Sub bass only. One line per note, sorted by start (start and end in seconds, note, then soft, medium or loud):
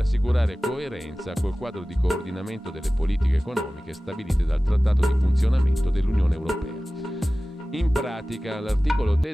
0.00 0.24 G1 loud
0.28 0.46 D2 medium
1.95 2.09 A#1 medium
2.83 3.16 F1 loud
3.20 3.39 C2 medium
4.30 4.68 F1 loud
4.67 5.73 C2 loud
5.76 6.09 F1 loud
6.13 6.31 C2 medium
7.80 7.94 A#1 medium
8.68 9.02 G1 loud
9.05 9.24 D2 medium